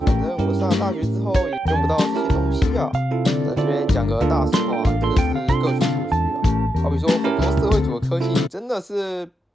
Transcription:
Already playing: G5
0.06 A1 A3 C#4 G4 A#4, kick, closed hi-hat
0.38 G2 C#4 E4 G4 A#4, closed hi-hat
0.58 snare
0.70 A3 C#4 G4 A#4, snare, closed hi-hat, tambourine
1.03 A2, closed hi-hat
1.34 C#5, kick, closed hi-hat
1.53 G5
1.65 E2 C#4 G4 A#4 A5, snare, closed hi-hat
1.98 A3 C#4 G4 A#4, snare, closed hi-hat, tambourine
2.15 C#4 E4 G4 A#4
2.29 C#2 C#4 G4 A#4, kick, closed hi-hat
2.54 G5
2.62 D2 D3 C4 F4 A4, kick, closed hi-hat
2.93 C3 F5, closed hi-hat
3.11 C4 E4 F4 A4
3.25 D3 C4 F4 A4 D5, snare, closed hi-hat, tambourine
3.56 D3 C4 E4 F4 A4 D5, closed hi-hat
3.88 G1 G3 D4 F4 A#4, kick, closed hi-hat
4.20 D2 A#3 D4 F4 A4 A#4, closed hi-hat
4.52 G3 A#3 D4 F4 A4 A#4 C6, snare, closed hi-hat, tambourine
4.73 G5
4.84 A1 D4 F4 A#4 F5, kick, closed hi-hat
5.02 A#3 D4 F4 A4 C6
5.15 D2 D3 C4 F4 A4 G5, kick, closed hi-hat
5.35 F5
5.48 C3 C4 D4 F4 A4 C6, kick, closed hi-hat
5.67 G5, snare
5.79 D3 C4 F4 A4 F5, snare, closed hi-hat, tambourine
6.12 E2 A5, closed hi-hat
6.43 A1 A3 C#4 G4 A#4, kick, closed hi-hat
6.74 E2 C#4 G4 A#4, closed hi-hat
7.07 A3 C#4 G4 A#4 A5, snare, closed hi-hat, tambourine
7.24 C#4 E4 G4 A#4
7.38 C#2 C#4 G4 A#4 E5, snare
7.57 floor tom
7.70 D2 D3 C4 F4 A4, kick, closed hi-hat
8.02 C3, closed hi-hat
8.20 C4 E4 F4 A4, snare
8.33 D3 C4 F4 A4, snare, closed hi-hat, tambourine

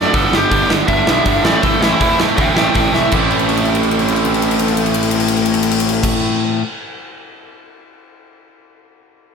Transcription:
Already playing: D3 F#3 A3 D4 D5
0.12 G1 G2 D3 G3 B3 D4 A4, kick, open hi-hat
0.33 G1 G2 D3 G3 B3 D4 G4, snare
0.50 G1 G2 D3 G3 B3 D4, kick, open hi-hat
0.68 G1 G2 D3 G3 B3 D4, snare
0.86 G1 G2 D3 G3 B3 D4 E5, kick, open hi-hat
1.06 B1 G2 D3 G3 B3 D4, snare
1.25 G1 G2 D3 G3 B3 D4, kick, open hi-hat
1.43 A1 A2 E3 A3 C4 E4 D5, snare
1.63 G1 A2 E3 A3 C4 E4 A4, kick, open hi-hat
1.81 A1 A2 E3 A3 C4 E4, snare
2.00 E2 A2 E3 A3 C4 E4, kick, open hi-hat
2.19 A2 E3 A3 C4 E4, snare
2.37 D2 A2 E3 A3 C4 E4 E5 G5, kick, open hi-hat
2.54 A1 A2 E3 A3 C4 E5 G5, snare
2.59 E4
2.75 A1 A2 E3 A3 C4 E4 E5 G5, kick, open hi-hat
2.92 C2 A2 E3 A3 C4 E4 E5, snare
3.12 A1 A2 E3 A3 C4, kick, crash
3.16 E4
3.31 crash
3.39 ride
3.49 crash
3.57 ride
3.65 crash
3.75 ride
3.83 crash
3.91 ride
3.99 crash
4.08 ride
4.16 crash
4.25 ride
4.34 crash
4.42 ride
4.51 crash
4.59 ride
4.68 crash
4.77 ride
4.86 crash
4.94 ride
5.03 crash
5.11 ride
5.20 crash
5.28 ride
5.37 crash
5.46 ride
5.54 crash
5.63 ride
5.71 crash
5.80 ride
5.89 crash
6.03 kick, crash

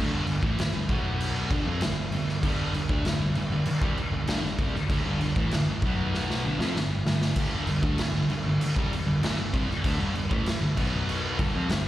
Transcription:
Already playing: D2 D3 A3
0.11 G1 G2 D3
0.27 G1 G2 D3, crash
0.42 A1 A2 E3, kick
0.58 muted distorted electric guitar stroke, muted picked electric bass stroke, snare, crash
0.73 G1 G2 D3
0.89 B1 B2 F#3 B3, kick, crash
1.21 crash
1.51 G1 G2 D3, kick, crash
1.65 F2 F3 C4
1.81 G1 G2 D3, snare, crash
2.12 G1 G2 D3, crash
2.29 snare
2.43 G1 G2 D3 G3, kick, crash
2.74 G1 G2 D3, crash
2.89 D2 D3 A3, kick
3.03 G1 G2 D3, snare, crash
3.19 G1 G2 D3
3.35 G1 G2 D3, crash
3.51 G1 G2 D3
3.65 muted picked electric bass stroke, muted distorted electric guitar stroke, crash
3.81 C2 C3 G3, kick
3.96 muted picked electric bass stroke, muted distorted electric guitar stroke, crash
4.12 G1 G2 D3
4.27 G1 G2 D3, snare, crash
4.43 G1 G2 D3, snare
4.58 C2 C3 G3, kick, crash
4.75 muted picked electric bass stroke, muted distorted electric guitar stroke, snare
4.90 D2 D3 A3, kick, crash
5.04 G1 G2 D3
5.20 G1 G2 D3, crash
5.36 A1 A2 E3, kick
5.51 muted picked electric bass stroke, muted distorted electric guitar stroke, snare, crash
5.67 G1 G2 D3
5.82 B1 B2 F#3, kick, crash
5.87 B3
6.14 snare
6.30 snare
6.44 G1 G2 D3
6.59 F2 F3 C4, snare
6.75 G1 G2 D3, snare
7.05 G1 G2 D3, snare
7.22 snare
7.36 G1 G2 D3, kick, splash, crash
7.40 G3
7.67 G1 G2 D3, crash
7.82 D2 D3 A3, kick
7.98 G1 G2 D3, snare, crash
8.14 G1 G2 D3
8.30 G1 G2 D3, crash
8.44 G1 G2 D3
8.60 muted picked electric bass stroke, muted distorted electric guitar stroke, crash
8.76 C2 C3 G3, kick
8.91 muted picked electric bass stroke, muted distorted electric guitar stroke, crash
9.06 G1 G2 D3
9.23 G1 G2 D3, snare, crash
9.36 G1 G2 D3
9.53 C2 C3 G3, kick, crash
9.67 muted picked electric bass stroke, muted distorted electric guitar stroke, snare
9.84 D2 D3 A3, kick, crash
9.98 G1 G2 D3
10.14 G1 G2 D3, crash
10.30 A1 A2 E3, kick
10.46 muted picked electric bass stroke, muted distorted electric guitar stroke, snare, crash
10.61 G1 G2 D3
10.76 B1 B2 F#3 B3, kick, crash
11.09 crash
11.38 G1 G2 D3, kick, crash
11.54 F2 F3 C4
11.69 G1 G2 D3, snare, crash

